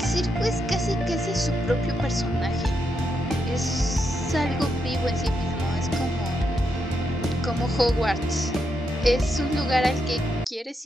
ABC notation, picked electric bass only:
X:1
M:4/4
L:1/8
Q:1/4=92
K:Fmix
V:1 name="Picked electric bass" clef=bass
B,,, B,,, B,,,2 B,,, B,,, B,,, =E,,, | F,,, F,,, F,,,2 F,,, F,,, F,,, F,,, | F,,, F,,, F,,,2 F,,, F,,, F,,, C,, | E,, E,, E,,2 E,, E,, E,, A,,, |]